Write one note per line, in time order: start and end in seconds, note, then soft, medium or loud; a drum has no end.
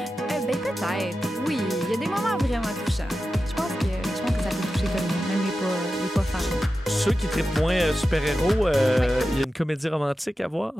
0.00 5.18 G#2 medium
0.00 5.18 G#3 medium
0.00 5.18 D#4 medium
0.00 5.18 B4 medium
0.00 riser medium
0.06 closed hi-hat medium
0.06 shaker soft
0.17 0.50 G#3 medium
0.17 0.50 B3 medium
0.17 0.50 D#4 medium
0.17 0.33 D#4 medium
0.17 0.33 G#4 medium
0.17 0.51 B4 loud
0.17 0.33 C#5 loud
0.17 0.36 G#5 medium
0.17 closed hi-hat soft
0.30 snare medium
0.30 open hi-hat medium
0.30 shaker medium
0.42 closed hi-hat soft
0.42 shaker soft
0.52 0.62 G#3 medium
0.52 0.62 B3 medium
0.52 0.63 D#4 medium
0.52 0.86 D#4 loud
0.52 0.86 G#4 medium
0.52 0.86 B4 loud
0.52 0.63 B4 loud
0.52 snare medium
0.52 closed hi-hat medium
0.52 shaker soft
0.65 closed hi-hat soft
0.77 open hi-hat loud
0.77 shaker medium
0.88 1.03 G#3 medium
0.88 1.03 B3 medium
0.88 1.03 D#4 medium
0.88 1.03 G#4 medium
0.88 1.03 B4 loud
0.88 1.03 C#5 medium
0.88 closed hi-hat soft
0.88 shaker soft
1.00 closed hi-hat medium
1.00 shaker soft
1.12 closed hi-hat soft
1.23 1.32 G#3 medium
1.23 1.33 B3 medium
1.23 1.33 D#4 medium
1.23 1.56 D#4 medium
1.23 1.56 G#4 medium
1.23 1.56 B4 loud
1.23 1.33 B4 loud
1.23 1.41 B5 medium
1.23 snare medium
1.23 open hi-hat medium
1.23 shaker medium
1.35 closed hi-hat soft
1.35 shaker soft
1.47 snare medium
1.47 closed hi-hat medium
1.47 shaker soft
1.58 1.73 G#3 medium
1.58 1.73 B3 medium
1.58 1.73 D#4 medium
1.58 1.74 D#4 medium
1.58 1.73 G#4 medium
1.58 1.73 B4 loud
1.58 1.74 B4 medium
1.58 closed hi-hat soft
1.70 open hi-hat loud
1.70 shaker medium
1.81 1.91 G#3 medium
1.81 1.91 B3 medium
1.81 1.91 D#4 medium
1.81 1.92 B4 medium
1.81 2.03 B5 medium
1.81 snare medium
1.81 closed hi-hat soft
1.81 shaker soft
1.94 closed hi-hat medium
1.94 shaker soft
2.05 2.37 G#3 medium
2.05 2.38 B3 medium
2.05 2.20 D#4 medium
2.05 2.38 D#4 medium
2.05 2.20 G#4 medium
2.05 2.38 B4 loud
2.05 2.20 C#5 loud
2.05 2.41 B5 medium
2.05 closed hi-hat soft
2.17 snare medium
2.17 open hi-hat medium
2.17 shaker medium
2.29 closed hi-hat soft
2.29 shaker soft
2.40 2.50 G#3 medium
2.40 2.50 B3 medium
2.40 2.73 D#4 medium
2.40 2.50 D#4 medium
2.40 2.73 G#4 medium
2.40 2.73 B4 loud
2.40 2.50 B4 medium
2.40 kick loud
2.40 snare medium
2.40 closed hi-hat medium
2.40 shaker soft
2.52 closed hi-hat soft
2.64 snare medium
2.64 open hi-hat loud
2.64 shaker medium
2.75 2.90 G#3 medium
2.75 2.91 B3 medium
2.75 2.90 D#4 medium
2.75 2.91 D#4 medium
2.75 2.90 G#4 medium
2.75 2.90 B4 medium
2.75 2.91 C#5 medium
2.75 closed hi-hat soft
2.75 shaker soft
2.87 kick loud
2.87 snare medium
2.87 closed hi-hat medium
2.87 shaker soft
2.99 closed hi-hat soft
3.10 3.20 G#3 medium
3.10 3.20 B3 medium
3.10 3.20 D#4 medium
3.10 3.33 D#4 medium
3.10 3.33 G#4 medium
3.10 3.33 B4 medium
3.10 3.21 B4 medium
3.10 3.32 D#5 medium
3.10 snare medium
3.10 open hi-hat loud
3.10 shaker medium
3.23 closed hi-hat soft
3.23 shaker soft
3.34 3.43 G#3 medium
3.34 3.44 B3 medium
3.34 3.44 D#4 medium
3.34 3.44 B4 loud
3.34 kick loud
3.34 snare medium
3.34 closed hi-hat medium
3.34 shaker soft
3.46 closed hi-hat soft
3.58 snare medium
3.58 open hi-hat loud
3.58 shaker medium
3.69 3.84 G#3 medium
3.69 3.84 B3 medium
3.69 3.85 D#4 medium
3.69 3.84 D#4 medium
3.69 3.84 G#4 medium
3.69 3.84 B4 loud
3.69 3.85 C#5 medium
3.69 closed hi-hat soft
3.69 shaker soft
3.81 kick loud
3.81 snare medium
3.81 closed hi-hat medium
3.81 shaker soft
3.93 closed hi-hat soft
4.04 4.14 G#3 medium
4.04 4.14 B3 medium
4.04 4.14 D#4 medium
4.04 4.26 D#4 medium
4.04 4.26 G#4 medium
4.04 4.26 B4 loud
4.04 4.14 B4 loud
4.04 4.26 D#5 medium
4.04 snare medium
4.04 open hi-hat loud
4.04 shaker medium
4.16 closed hi-hat soft
4.16 shaker soft
4.28 4.37 G#3 medium
4.28 4.37 B3 medium
4.28 4.38 D#4 medium
4.28 4.61 G#4 medium
4.28 4.61 B4 loud
4.28 4.38 B4 loud
4.28 4.49 D#5 medium
4.28 kick loud
4.28 snare medium
4.28 closed hi-hat medium
4.28 shaker soft
4.40 snare medium
4.40 closed hi-hat soft
4.52 snare medium
4.52 open hi-hat loud
4.52 shaker medium
4.63 4.73 G#3 medium
4.63 4.73 B3 medium
4.63 4.73 D#4 medium
4.63 4.73 G#4 medium
4.63 4.73 B4 loud
4.63 4.73 C#5 medium
4.63 snare medium
4.63 closed hi-hat soft
4.63 shaker soft
4.74 4.84 G#3 medium
4.74 4.84 B3 medium
4.74 4.84 D#4 medium
4.74 5.07 G#4 medium
4.74 5.07 B4 loud
4.74 4.85 B4 loud
4.74 4.96 D#5 medium
4.74 kick loud
4.74 snare medium
4.74 closed hi-hat medium
4.74 shaker soft
4.87 snare medium
4.87 closed hi-hat soft
4.99 snare loud
4.99 open hi-hat loud
4.99 shaker medium
5.09 5.20 G#3 medium
5.09 5.20 B3 medium
5.09 5.20 D#4 medium
5.09 5.20 G#4 medium
5.09 5.20 B4 loud
5.09 5.20 C#5 medium
5.09 snare medium
5.09 closed hi-hat soft
5.09 shaker soft
5.22 5.44 D#4 loud
5.22 5.44 G#4 loud
5.22 5.44 B4 loud
5.45 5.67 D#4 loud
5.45 5.67 G#4 medium
5.45 5.67 B4 loud
5.69 5.90 D#4 loud
5.69 5.90 G#4 medium
5.69 5.90 B4 loud
5.92 6.14 D#4 loud
5.92 6.14 G#4 loud
5.92 6.14 B4 loud
6.16 6.48 B4 loud
6.16 kick loud
6.16 closed hi-hat medium
6.16 crash loud
6.16 sub drop medium
6.16 shaker soft
6.28 closed hi-hat soft
6.39 6.54 G#1 loud
6.39 open hi-hat loud
6.39 shaker medium
6.51 6.66 D#4 medium
6.51 6.65 G#4 medium
6.51 6.65 B4 loud
6.51 6.66 B4 loud
6.51 cross-stick medium
6.51 closed hi-hat soft
6.51 shaker soft
6.63 kick loud
6.63 clap loud
6.63 closed hi-hat medium
6.63 shaker soft
6.75 closed hi-hat soft
6.86 7.01 G#2 medium
6.86 7.18 D#4 medium
6.86 7.18 G#4 medium
6.86 7.18 B4 loud
6.86 cross-stick medium
6.86 open hi-hat medium
6.86 shaker medium
6.98 closed hi-hat soft
6.98 shaker soft
7.09 kick loud
7.09 closed hi-hat medium
7.09 shaker soft
7.21 7.31 D#4 medium
7.21 7.31 G#4 medium
7.21 7.31 B4 loud
7.21 closed hi-hat soft
7.33 7.48 G#1 medium
7.33 7.56 D#4 medium
7.33 7.56 G#4 medium
7.33 7.56 A#4 medium
7.33 clap medium
7.33 open hi-hat loud
7.33 shaker medium
7.45 closed hi-hat soft
7.45 shaker soft
7.56 kick loud
7.56 clap loud
7.56 closed hi-hat medium
7.56 shaker soft
7.68 8.00 D#4 medium
7.68 8.00 G#4 medium
7.68 8.00 D#5 loud
7.68 closed hi-hat soft
7.80 7.95 G#1 loud
7.80 open hi-hat medium
7.80 shaker medium
7.92 closed hi-hat soft
7.92 shaker soft
8.03 8.36 D#4 loud
8.03 8.36 G#4 medium
8.03 8.36 B4 loud
8.03 kick loud
8.03 closed hi-hat medium
8.03 shaker soft
8.15 closed hi-hat soft
8.27 8.42 G#1 loud
8.27 open hi-hat loud
8.27 shaker medium
8.38 8.53 D#4 medium
8.38 8.53 G#4 medium
8.38 8.53 B4 loud
8.38 cross-stick medium
8.38 closed hi-hat soft
8.38 shaker soft
8.50 kick loud
8.50 clap loud
8.50 closed hi-hat medium
8.50 shaker soft
8.62 closed hi-hat soft
8.73 8.89 G#2 medium
8.73 9.06 D#4 medium
8.73 9.06 G#4 medium
8.73 9.06 B4 loud
8.73 open hi-hat loud
8.73 shaker medium
8.86 closed hi-hat soft
8.86 shaker soft
8.97 kick loud
8.97 closed hi-hat medium
8.97 shaker soft
9.09 9.18 D#4 loud
9.09 9.18 G#4 medium
9.09 9.18 B4 loud
9.09 closed hi-hat soft
9.20 9.36 G#1 medium
9.20 9.44 D#4 medium
9.20 9.44 G#4 medium
9.20 9.44 A#4 medium
9.20 clap medium
9.20 open hi-hat loud
9.20 shaker medium
9.32 closed hi-hat soft
9.32 shaker soft